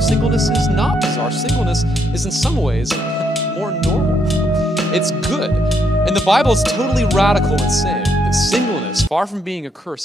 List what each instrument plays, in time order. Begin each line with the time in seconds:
Already playing: tine electric piano A3
0.06 fingered electric bass F#1, tine electric piano C#3 A3 C#4, soft synth lead F#5, closed hi-hat
0.11 tine electric piano D#3 G#4
0.55 fingered electric bass F#1, closed hi-hat
1.02 cross-stick, closed hi-hat
1.49 fingered electric bass A1, closed hi-hat
1.96 closed hi-hat
2.43 fingered electric bass A1, closed hi-hat
2.90 soft synth lead E5, cross-stick, closed hi-hat
3.36 closed hi-hat
3.81 fingered electric bass F#1, tine electric piano E3 G#3 D#4, soft synth lead D#5, closed hi-hat
3.86 tine electric piano F#4
4.30 closed hi-hat
4.77 cross-stick, closed hi-hat
5.24 soft synth lead D#5, muted fingered electric bass stroke, closed hi-hat
5.51 fingered electric bass G#1
5.71 closed hi-hat
6.18 muted fingered electric bass stroke, closed hi-hat
6.45 fingered electric bass A1
6.65 cross-stick, closed hi-hat
6.92 fingered electric bass G#1
7.09 fingered electric bass F#1, tine electric piano F#3 B3 D#4, soft synth lead F#5, closed hi-hat
7.14 tine electric piano G#4
7.58 soft synth lead G#5, closed hi-hat
8.05 fingered electric bass F#1, closed hi-hat
8.52 cross-stick, closed hi-hat
8.99 fingered electric bass G#1, closed hi-hat